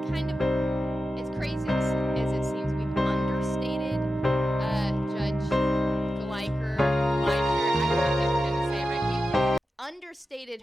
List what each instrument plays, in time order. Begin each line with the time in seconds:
Already playing: grand piano C3 G3 C4 D#4 C5, french horn section C3 G3 D#4
0.09 fingered electric bass C#2
0.40 fingered electric bass C2, grand piano G3 C4 D#4 C5
1.37 fingered electric bass A#1
1.68 fingered electric bass C2, grand piano C3 G3 C4 D#4 C5
2.16 fingered electric bass C2
2.64 fingered electric bass C#2
2.96 fingered electric bass C2, grand piano G3 C4 D#4 C5
3.91 fingered electric bass A#1
4.23 fingered electric bass C2, grand piano C3 G3 C4 D#4 C5
4.71 fingered electric bass C2
5.20 fingered electric bass C#2
5.51 fingered electric bass C2, grand piano G3 C4 D#4 C5
6.47 fingered electric bass C2
6.78 fingered electric bass C#2, grand piano C#3 F4 G#4 C#5, french horn section C#3 G#3 F4, violin section A#4 A#5
7.26 fingered electric bass C#2, grand piano F4 G#4 C#5
7.74 fingered electric bass D#2
7.90 grand piano F4 G#4 C5
7.98 grand piano C#5
8.06 fingered electric bass C#2
8.70 violin section G#4 G#5
9.02 fingered electric bass A#1
9.33 fingered electric bass C2, grand piano C3 D#4 G4 C5, french horn section C3 G3 D#4, violin section G4 G5